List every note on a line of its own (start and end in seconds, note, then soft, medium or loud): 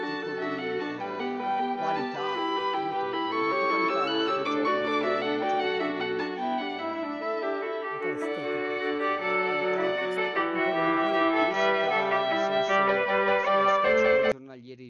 0.00 1.00 F#2 soft
0.00 0.24 D4 soft
0.00 0.24 F#4 soft
0.00 0.38 A5 medium
0.22 0.44 F#4 soft
0.22 0.43 A4 soft
0.39 0.61 D4 soft
0.39 0.60 F#4 soft
0.39 0.60 E5 medium
0.59 0.83 F#4 soft
0.59 0.81 A4 soft
0.59 0.79 F#5 soft
0.79 1.00 D4 soft
0.79 0.99 F#4 soft
0.79 0.88 A5 medium
0.99 2.14 E2 soft
0.99 1.21 G3 soft
0.99 1.20 B4 soft
0.99 1.08 G5 medium
1.19 1.41 B3 soft
1.19 1.41 G4 soft
1.19 1.27 F#5 medium
1.39 1.60 G3 soft
1.39 1.61 B4 soft
1.39 1.76 G5 medium
1.59 1.77 B3 soft
1.59 1.78 G4 soft
1.76 1.99 G3 soft
1.76 2.00 B4 soft
1.76 1.97 G5 medium
1.96 2.16 B3 soft
1.96 2.17 G4 soft
1.96 2.16 A5 medium
2.15 3.28 G2 medium
2.15 2.38 G4 soft
2.15 2.39 B4 medium
2.15 2.75 B5 medium
2.36 2.57 E4 soft
2.36 2.59 G4 soft
2.56 2.75 G4 soft
2.56 2.76 B4 soft
2.73 2.92 E4 soft
2.73 2.93 G4 soft
2.73 2.92 G5 medium
2.92 3.14 G4 soft
2.92 3.15 B4 soft
2.92 3.00 G5 medium
3.12 3.31 E4 soft
3.12 3.31 G4 soft
3.12 3.34 B5 medium
3.31 4.48 C#2 medium
3.31 3.53 E4 soft
3.31 3.52 A4 medium
3.31 3.90 C#6 medium
3.51 3.71 G4 soft
3.51 3.71 C#5 soft
3.70 3.91 E4 medium
3.70 3.92 A4 medium
3.88 4.07 G4 medium
3.88 4.09 C#5 soft
3.88 4.09 E6 medium
4.07 4.29 E4 medium
4.07 4.31 A4 soft
4.07 4.26 F#6 medium
4.27 4.46 G4 medium
4.27 4.48 C#5 soft
4.27 4.34 E6 medium
4.45 5.63 D2 medium
4.45 4.68 D4 medium
4.45 4.68 A4 medium
4.45 4.53 D6 medium
4.65 4.86 F#4 medium
4.65 4.88 D5 medium
4.65 4.73 C#6 medium
4.83 5.05 D4 medium
4.83 5.05 A4 medium
4.83 5.02 D6 medium
5.03 5.22 F#4 medium
5.03 5.23 D5 medium
5.03 5.23 E5 medium
5.21 5.43 D4 soft
5.21 5.44 A4 soft
5.21 5.40 F#5 medium
5.40 5.60 F#4 medium
5.40 5.61 D5 medium
5.40 5.61 G5 medium
5.60 6.41 F#2 medium
5.60 5.82 F#4 medium
5.60 5.83 A4 medium
5.60 5.79 F#5 medium
5.80 6.02 D4 soft
5.80 6.02 F#4 soft
5.80 5.88 E5 medium
6.00 6.21 F#4 medium
6.00 6.22 A4 soft
6.00 6.08 F#5 medium
6.19 6.38 D4 soft
6.19 6.40 F#4 soft
6.19 6.27 A5 medium
6.38 6.80 G2 soft
6.38 6.61 B3 soft
6.38 6.63 E4 soft
6.38 6.60 G5 medium
6.58 6.81 D4 soft
6.58 6.80 G4 soft
6.58 6.80 F#5 medium
6.78 7.40 A2 soft
6.78 7.05 E4 soft
6.78 7.04 E4 soft
6.78 7.81 E5 medium
7.03 7.21 D4 soft
7.03 7.24 D4 soft
7.21 7.44 E4 soft
7.21 7.44 A4 medium
7.41 7.62 D4 soft
7.41 7.49 E4 soft
7.41 7.63 G4 soft
7.61 7.85 E4 soft
7.61 7.69 F#4 soft
7.61 8.01 A4 soft
7.81 8.01 G4 medium
7.81 8.03 A4 soft
8.01 8.37 D3 medium
8.01 8.09 F#4 medium
8.21 8.29 E4 medium
8.21 8.61 D5 soft
8.21 8.60 F#5 soft
8.41 8.76 D3 medium
8.41 8.80 F#4 medium
8.63 9.01 D5 soft
8.63 9.01 F#5 medium
8.80 9.15 D3 medium
8.80 8.88 F#4 medium
8.99 9.19 G4 medium
8.99 9.20 D5 soft
8.99 9.20 F#5 soft
9.20 9.55 F#3 medium
9.20 9.77 A4 medium
9.20 9.40 D5 soft
9.20 9.40 F#5 soft
9.40 9.78 D5 soft
9.40 9.78 F#5 soft
9.59 9.93 F#3 medium
9.77 9.85 E4 medium
9.77 10.17 D5 soft
9.77 10.17 F#5 medium
9.96 10.32 F#3 medium
9.96 10.04 F#4 medium
10.16 10.24 A4 medium
10.16 10.37 D5 medium
10.16 10.37 F#5 medium
10.35 10.70 E3 medium
10.35 10.43 G4 medium
10.54 10.73 F#4 medium
10.54 10.94 E5 medium
10.54 10.94 G5 medium
10.74 11.09 E3 medium
10.74 11.12 G4 medium
10.95 11.34 E5 medium
10.95 11.33 G5 medium
11.13 11.49 E3 medium
11.13 11.32 G4 medium
11.32 11.52 A4 medium
11.32 11.54 E5 medium
11.32 11.51 G5 medium
11.52 11.88 G3 medium
11.52 11.90 B4 medium
11.52 11.73 E5 medium
11.52 11.72 G5 medium
11.73 12.11 E5 medium
11.73 12.10 G5 medium
11.91 12.26 G3 medium
11.91 11.99 A4 medium
12.11 12.19 G4 medium
12.11 12.49 E5 medium
12.11 12.49 G5 medium
12.30 12.64 G3 medium
12.30 12.38 E4 medium
12.50 12.69 E5 medium
12.50 12.68 G5 medium
12.68 13.03 G3 medium
12.68 12.89 G4 loud
12.68 12.78 D5 medium
12.68 12.76 G5 medium
12.87 13.47 B4 loud
12.87 12.96 D5 medium
12.87 12.96 G5 medium
13.07 13.42 G3 medium
13.07 13.16 D5 medium
13.07 13.15 G5 medium
13.27 13.35 D5 medium
13.27 13.35 G5 medium
13.45 13.81 G3 medium
13.45 13.86 D5 loud
13.45 13.54 D5 medium
13.45 13.54 G5 medium
13.65 13.75 D5 medium
13.65 13.73 G5 medium
13.84 14.19 A3 medium
13.84 14.32 C5 loud
13.84 13.93 D5 medium
13.84 13.92 F#5 medium
14.04 14.12 D5 medium
14.04 14.12 F#5 medium
14.23 14.32 A3 medium
14.23 14.31 D5 medium
14.23 14.32 F#5 medium